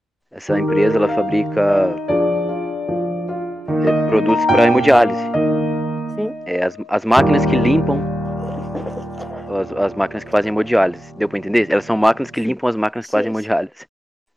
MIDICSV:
0, 0, Header, 1, 2, 480
1, 0, Start_track
1, 0, Key_signature, -3, "major"
1, 0, Tempo, 804290
1, 285, Time_signature, 2, 2, 24, 8
1, 2680, Tempo, 852273
1, 3160, Tempo, 887574
1, 3640, Tempo, 928793
1, 6888, End_track
2, 0, Start_track
2, 0, Title_t, "Grand piano"
2, 0, Program_c, 0, 0
2, 288, Note_on_c, 0, 51, 49
2, 288, Note_on_c, 0, 63, 33
2, 289, Note_on_c, 0, 67, 35
2, 405, Note_on_c, 0, 70, 57
2, 522, Note_off_c, 0, 63, 0
2, 525, Note_off_c, 0, 51, 0
2, 531, Note_on_c, 0, 63, 37
2, 648, Note_on_c, 0, 77, 59
2, 651, Note_off_c, 0, 70, 0
2, 766, Note_off_c, 0, 63, 0
2, 771, Note_on_c, 0, 51, 38
2, 864, Note_off_c, 0, 77, 0
2, 1003, Note_off_c, 0, 51, 0
2, 1007, Note_on_c, 0, 75, 58
2, 1010, Note_on_c, 0, 63, 41
2, 1226, Note_off_c, 0, 67, 0
2, 1241, Note_off_c, 0, 63, 0
2, 1243, Note_on_c, 0, 74, 74
2, 1246, Note_off_c, 0, 75, 0
2, 1248, Note_on_c, 0, 62, 41
2, 1248, Note_on_c, 0, 68, 39
2, 1249, Note_on_c, 0, 53, 55
2, 1479, Note_off_c, 0, 53, 0
2, 1485, Note_on_c, 0, 65, 47
2, 1715, Note_off_c, 0, 65, 0
2, 1721, Note_on_c, 0, 53, 50
2, 1952, Note_off_c, 0, 53, 0
2, 1961, Note_on_c, 0, 65, 57
2, 2172, Note_off_c, 0, 62, 0
2, 2172, Note_off_c, 0, 68, 0
2, 2190, Note_off_c, 0, 65, 0
2, 2194, Note_off_c, 0, 74, 0
2, 2196, Note_on_c, 0, 51, 68
2, 2197, Note_on_c, 0, 58, 45
2, 2198, Note_on_c, 0, 63, 49
2, 2309, Note_on_c, 0, 75, 81
2, 2428, Note_off_c, 0, 51, 0
2, 2432, Note_off_c, 0, 63, 0
2, 2441, Note_on_c, 0, 63, 56
2, 2554, Note_off_c, 0, 75, 0
2, 2558, Note_on_c, 0, 82, 80
2, 2657, Note_off_c, 0, 58, 0
2, 2676, Note_off_c, 0, 63, 0
2, 2678, Note_on_c, 0, 79, 97
2, 2680, Note_off_c, 0, 82, 0
2, 2682, Note_on_c, 0, 46, 59
2, 2683, Note_on_c, 0, 58, 45
2, 2683, Note_on_c, 0, 62, 41
2, 2911, Note_off_c, 0, 46, 0
2, 2913, Note_off_c, 0, 58, 0
2, 2915, Note_on_c, 0, 77, 68
2, 2916, Note_off_c, 0, 79, 0
2, 2921, Note_on_c, 0, 58, 54
2, 3139, Note_off_c, 0, 62, 0
2, 3153, Note_off_c, 0, 58, 0
2, 3157, Note_on_c, 0, 75, 71
2, 3159, Note_off_c, 0, 77, 0
2, 3160, Note_on_c, 0, 51, 53
2, 3160, Note_on_c, 0, 63, 42
2, 3161, Note_on_c, 0, 58, 39
2, 3496, Note_off_c, 0, 51, 0
2, 3543, Note_off_c, 0, 63, 0
2, 3544, Note_off_c, 0, 58, 0
2, 3855, Note_off_c, 0, 75, 0
2, 4123, Note_on_c, 0, 39, 64
2, 4125, Note_on_c, 0, 46, 53
2, 4126, Note_on_c, 0, 55, 51
2, 4126, Note_on_c, 0, 58, 51
2, 4126, Note_on_c, 0, 63, 50
2, 4129, Note_on_c, 0, 67, 48
2, 4225, Control_c, 0, 64, 127
2, 5766, Note_off_c, 0, 39, 0
2, 5768, Note_off_c, 0, 46, 0
2, 5769, Note_off_c, 0, 58, 0
2, 5770, Note_off_c, 0, 55, 0
2, 5770, Note_off_c, 0, 63, 0
2, 5773, Note_off_c, 0, 67, 0
2, 6888, End_track
0, 0, End_of_file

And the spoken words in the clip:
essa empresa ela fabrica é, produtos para hemodiálise. Sim? É, as, as máquinas que limpam as, as máquinas que fazem hemodiálise. Deu para entender? Elas são máquinas que limpam as máquinas que fazem hemodiálise.